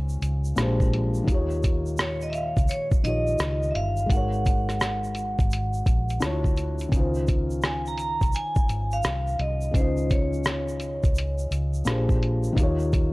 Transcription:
Already playing: C#2 C#3 G#3 C#4 D#4 F4
0.09 shaker
0.22 C#2, closed hi-hat, shaker
0.45 shaker
0.56 A#1 A#2 F3 G#3 D4, cross-stick, closed hi-hat, shaker
0.60 G4 C5
0.80 kick, shaker
0.93 closed hi-hat
1.14 shaker
1.24 D#3 D#4, kick
1.28 D#2 F4 G4, closed hi-hat, shaker
1.34 C#5
1.50 shaker
1.63 kick, closed hi-hat, shaker
1.86 shaker
1.97 C#5, cross-stick, closed hi-hat, shaker
2.21 D#5, shaker
2.30 E5, closed hi-hat
2.34 F5, shaker
2.57 C#2, kick, closed hi-hat, shaker
2.68 C#5, closed hi-hat, shaker
2.92 kick, shaker
3.03 A#1 D#3 D#4 F4 G4 D#5, closed hi-hat, shaker
3.08 C#5
3.27 shaker
3.39 C#2, cross-stick, closed hi-hat, shaker
3.63 shaker
3.71 E5
3.75 G1 F5, closed hi-hat
3.97 shaker
4.06 G#1 G#3 D#4, kick
4.10 F#4 A#4 F#5, closed hi-hat, shaker
4.17 C#5
4.33 shaker
4.46 kick, closed hi-hat, shaker
4.69 cross-stick, closed hi-hat, shaker
4.81 cross-stick, closed hi-hat, shaker
5.04 shaker
5.15 closed hi-hat, shaker
5.39 G#1, kick, closed hi-hat, shaker
5.51 closed hi-hat, shaker
5.74 shaker
5.86 A#1, kick, closed hi-hat, shaker
6.09 closed hi-hat, shaker
6.20 D2 D3 D4 E4 F4, cross-stick, closed hi-hat, shaker
6.25 C#5
6.31 F#4
6.44 kick, shaker
6.57 closed hi-hat, shaker
6.79 closed hi-hat, shaker
6.89 C#2 D#3 C#4, kick, closed hi-hat
6.93 D#4 F4, shaker
6.99 C5
7.14 shaker
7.27 kick, closed hi-hat, shaker
7.51 shaker
7.62 G#5, cross-stick, closed hi-hat, shaker
7.86 A#5, shaker
7.98 A#5, closed hi-hat, shaker
8.21 C2, kick, closed hi-hat, shaker
8.33 G#5, closed hi-hat, shaker
8.56 kick, shaker
8.69 G#1, closed hi-hat, shaker
8.91 F5, shaker
9.03 C2, cross-stick, closed hi-hat, shaker
9.27 shaker
9.39 C2 D#5, closed hi-hat
9.61 shaker
9.71 C#2 C#3 C#4, kick, closed hi-hat
9.75 D#4 F4 C5, shaker
9.81 D#5
9.97 shaker
10.10 C#5, kick, closed hi-hat, shaker
10.33 shaker
10.44 cross-stick, closed hi-hat, shaker
10.68 shaker
10.80 closed hi-hat, shaker
11.03 C#2, kick, closed hi-hat, shaker
11.15 closed hi-hat, shaker
11.38 shaker
11.51 C#2, closed hi-hat, shaker
11.74 shaker
11.85 A#1 A#2 F3 D4 G4, cross-stick, closed hi-hat, shaker
11.89 G#4 C5
12.09 kick, shaker
12.23 closed hi-hat
12.44 shaker
12.53 D#3 D#4, kick
12.57 D#2 F4 G4, closed hi-hat, shaker
12.63 C#5
12.79 shaker
12.93 kick, closed hi-hat, shaker

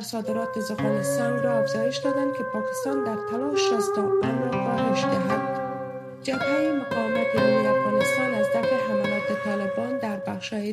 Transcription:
0.24 C5
0.78 C#3 C#5
2.02 C5
2.90 G#4
3.52 G4
4.23 C3 C5
4.52 G3
4.78 C4
4.99 C#4 C#5
5.14 C5
5.30 G4
5.39 C#5
5.54 C5
6.33 F5
6.40 C#5 F5
6.91 C5
7.15 C#5
7.36 C3 C5
8.00 C#5
8.57 C#5
8.63 C5
9.04 C#5

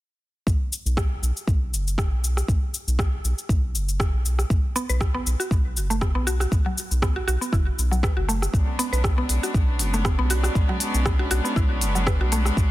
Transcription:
0.47 B1, kick, shaker
0.73 shaker
0.86 B1, shaker
0.97 kick, cross-stick, shaker
1.22 B1, shaker
1.37 shaker
1.47 B1, kick, shaker
1.73 F#1, shaker
1.88 shaker
1.98 kick, cross-stick, shaker
2.11 B1
2.24 shaker
2.37 cross-stick, shaker
2.48 B1, kick, shaker
2.74 shaker
2.87 B1, shaker
2.99 kick, cross-stick, shaker
3.24 B1, shaker
3.38 shaker
3.49 B1, kick, shaker
3.74 F#1, shaker
3.89 shaker
4.00 kick, cross-stick, shaker
4.13 B1
4.26 shaker
4.39 cross-stick, shaker
4.50 B1, kick, shaker
4.76 B3, shaker
4.89 B1 B4, shaker
5.01 kick, cross-stick, shaker
5.14 B3
5.26 B1, shaker
5.40 F#4, shaker
5.51 B1, kick, shaker
5.76 F#1, shaker
5.90 A3, shaker
6.01 B3, kick, cross-stick, shaker
6.15 B1 B3
6.27 F#4, shaker
6.40 F#4, cross-stick, shaker
6.52 B1, kick, shaker
6.66 F#3
6.78 shaker
6.91 B1, shaker
7.02 B3, kick, cross-stick, shaker
7.16 F#4
7.28 B1 F#4, shaker
7.41 B3, shaker
7.53 F#1 E4, kick, shaker
7.78 B1, shaker
7.91 F#3, shaker
8.03 B4, kick, cross-stick, shaker
8.17 F#1 F#4
8.29 A3, shaker
8.42 cross-stick, shaker
8.53 B1 G#3 B3 C#4 D4, kick, shaker
8.79 B3, open hi-hat, shaker
8.92 B1 B4, shaker
9.04 kick, cross-stick, shaker
9.18 B3
9.29 B1, open hi-hat, shaker
9.43 F#4, shaker
9.54 B1, kick, shaker
9.79 F#1, open hi-hat, shaker
9.94 A3, shaker
10.05 B3, kick, cross-stick, shaker
10.18 B1 B3
10.30 F#4, open hi-hat, shaker
10.44 F#4, cross-stick, shaker
10.55 B1, kick, shaker
10.69 F#3
10.80 open hi-hat, shaker
10.94 B1, shaker
11.06 B3, kick, cross-stick, shaker
11.19 F#4
11.31 B1 F#4, open hi-hat, shaker
11.45 B3, shaker
11.56 B1 E4, kick, shaker
11.81 F#1, open hi-hat, shaker
11.95 F#3, shaker
12.07 B4, kick, cross-stick, shaker
12.20 B1 F#4
12.32 A3, open hi-hat, shaker
12.45 cross-stick, shaker
12.57 B1, kick, shaker

